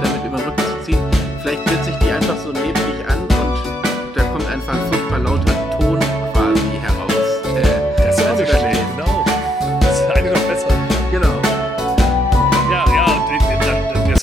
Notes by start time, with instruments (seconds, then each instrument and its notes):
Already playing: violin section D5 D6, vibraphone F#5
0.03 upright bass D2, saxophone section F#3 D4 A4, grand piano A3 D4 F#4 A4, snare, closed hi-hat, tambourine
0.37 saxophone section F#3 D4 A4, grand piano A3 D4 F#4 A4, closed hi-hat, tambourine
0.48 upright bass D2
0.58 saxophone section F#3 C#4 A4, grand piano A3 D4 F#4 A4, clean electric guitar F#4 A4 D5, snare, clap, closed hi-hat, tambourine
0.92 upright bass C#2, grand piano A3 C#4 F#4 A4, violin section E5 E6, kick, closed hi-hat, tambourine
1.12 kick, snare, closed hi-hat, tambourine
1.46 upright bass A1, grand piano A3 C#4 F#4 A4, closed hi-hat, tambourine
1.66 upright bass C#2, grand piano A3 C#4 F#4 A4, clean electric guitar F#4 A4 C#5, snare, clap, closed hi-hat, tambourine
2.01 upright bass G#1, saxophone section F#3 C#4 A4, grand piano A3 C#4 F#4 A4, kick, closed hi-hat, tambourine
2.20 upright bass A1, saxophone section F#3 C#4 A4, grand piano A3 C#4 F#4 A4, snare, closed hi-hat
2.55 saxophone section F#3 C#4 A4, grand piano A3 C#4 F#4 A4, snare, closed hi-hat, tambourine
2.66 upright bass A1
2.75 saxophone section F#3 C#4 A4, grand piano A3 C#4 F#4 A4, clean electric guitar F#4 A4 C#5, snare, clap, closed hi-hat, tambourine
3.09 upright bass A#1, grand piano A3 C#4 F#4 A4, kick, closed hi-hat, tambourine
3.30 upright bass B1, grand piano B3 D4 F#4 B4, violin section D5 D6, kick, snare, closed hi-hat, tambourine
3.64 upright bass D2, grand piano B3 D4 F#4 B4, closed hi-hat
3.84 grand piano B3 D4 F#4 B4, clean electric guitar F#4 B4 D5, snare, clap, closed hi-hat, tambourine
4.02 muted upright bass stroke
4.18 upright bass B1, saxophone section F#3 D4 B4, grand piano B3 D4 F#4 B4, kick, closed hi-hat, tambourine
4.39 upright bass A1, saxophone section E3 C#4 A4, grand piano A3 C#4 E4 A4, violin section C#5 C#6, snare
4.72 saxophone section E3 C#4 A4, grand piano A3 C#4 E4 F#4, high tom, tambourine
4.83 upright bass A1
4.92 saxophone section E3 C#4 A4, grand piano A3 C#4 E4 A4, clean electric guitar E4 A4 C#5, clap, mid tom, tambourine
5.10 upright bass B1, mid tom
5.27 upright bass G1, grand piano A3 C#4 E4 A4, floor tom, tambourine
5.37 upright bass G#1, floor tom
5.47 upright bass A1, grand piano A3 C#4 E4 A4, saxophone section B3 B4, violin section E4 C#5 A5, vibraphone E5, kick, snare, closed hi-hat, tambourine
5.81 upright bass C#2, grand piano A3 C#4 E4 A4, saxophone section A3 A4, kick, closed hi-hat, tambourine
6.01 grand piano A3 C#4 E4 G#4, saxophone section A3 A4, clean electric guitar E4 A4 C#5, snare, clap, closed hi-hat, tambourine
6.35 upright bass B1, grand piano A3 C#4 E4 A4, saxophone section C#4 C#5, vibraphone E4, kick, closed hi-hat, tambourine
6.55 upright bass C#2, grand piano A3 C#4 E4 A4, snare, closed hi-hat
6.88 upright bass A1, grand piano A3 C#4 E4 B4, saxophone section B3 B4, kick, closed hi-hat, tambourine
7.09 grand piano A3 C#4 E4 A4, saxophone section A3 A4, clean electric guitar E4 A4 C#5, vibraphone C#5, snare, clap, closed hi-hat, tambourine
7.43 upright bass C#2, grand piano A3 C#4 E4 A4, vibraphone C5, closed hi-hat, tambourine
7.54 closed hi-hat
7.63 upright bass D2, grand piano A3 D4 F#4 A4, violin section F#4 D5 B5, vibraphone D5, kick, snare, closed hi-hat, tambourine
7.98 upright bass F#2, grand piano A3 D4 F#4 B4, vibraphone D5, kick, closed hi-hat
8.18 grand piano A3 D4 F#4 A4, clean electric guitar F#4 A4 D5, snare, clap, closed hi-hat, tambourine
8.52 upright bass E2, grand piano A3 D4 F#4 A4, vibraphone F#5, kick, closed hi-hat, tambourine
8.73 upright bass F#2, grand piano A3 D4 F#4 B4, snare, closed hi-hat, tambourine
9.06 upright bass D2, grand piano A3 D4 F#4 A4, vibraphone A5, kick, snare, closed hi-hat, tambourine
9.26 grand piano A3 D4 F#4 A4, clean electric guitar F#4 A4 D5, vibraphone F#5, snare, clap, closed hi-hat, tambourine
9.60 upright bass C#2, grand piano A3 C#4 F#4 G#4, violin section F#4 C#5 A5, closed hi-hat, tambourine
9.68 grand piano A4
9.81 saxophone section B3 B4, vibraphone C#5, kick, snare, closed hi-hat, tambourine
10.15 upright bass A1, grand piano A3 C#4 F#4 A4, saxophone section A3 A4, kick, closed hi-hat
10.35 grand piano A3 C#4 F#4 A4, saxophone section A3 A4, clean electric guitar F#4 A4 C#5, snare, clap, closed hi-hat, tambourine
10.69 upright bass C#2, grand piano A3 C#4 F#4 A4, saxophone section C#4 C#5, kick, closed hi-hat, tambourine
10.89 upright bass B1, grand piano A3 C#4 F#4 A4, snare, closed hi-hat, tambourine
11.23 upright bass C#2, grand piano A3 C#4 F#4 A4, saxophone section B3 B4, kick, snare, closed hi-hat, tambourine
11.44 grand piano A3 C#4 F#4 A4, saxophone section A3 A4, clean electric guitar F#4 A4 C#5, vibraphone E5, snare, clap, closed hi-hat, tambourine
11.78 upright bass A#1, grand piano A3 C#4 F#4 B4, vibraphone F#5, closed hi-hat, tambourine
11.88 closed hi-hat
11.97 upright bass B1, grand piano B3 D4 F#4 B4, violin section F#4 D5 B5, vibraphone G5, kick, snare, closed hi-hat, tambourine
12.32 upright bass C#2, grand piano B3 D4 F#4 B4, vibraphone B5, kick, closed hi-hat, tambourine
12.52 grand piano B3 D4 F#4 B4, clean electric guitar F#4 B4 D5, vibraphone C6, snare, clap, closed hi-hat, tambourine
12.86 upright bass B1, grand piano B3 D4 F#4 B4, kick, closed hi-hat, tambourine
12.90 vibraphone B5
13.06 upright bass A1, grand piano A3 C#4 E4 A4, violin section A4 E5 C#6, vibraphone A5, snare, closed hi-hat
13.40 upright bass F#1, grand piano A3 C#4 E4 G#4, vibraphone E5, kick, snare, closed hi-hat, tambourine
13.60 grand piano A3 C#4 E4 A4, clean electric guitar E4 A4 C#5, snare, clap, tambourine
13.95 upright bass G#1, grand piano A3 C#4 E4 A4, mid tom, tambourine
14.05 floor tom